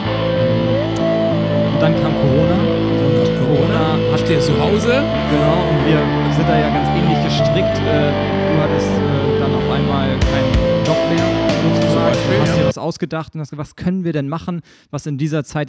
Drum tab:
RD |--------|--------|--------|--------|
SD |--------|--------|--------|--------|
BD |--------|--------|--------|--------|

RD |xxxxxxxx|
SD |----o---|
BD |oo------|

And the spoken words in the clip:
Ähm, und dann kam Corona. Dann und kam Corona, hat steht zu Hause. Genau, und wir sind da ja ganz ähnlich gestrickt. Ähm, du hattest äh, dann auf einmal keinen Job mehr sozusagen Beispiel, und hast ja. dir was ausgedacht und hast gesagt, was können wir denn machen, was in dieser Zeit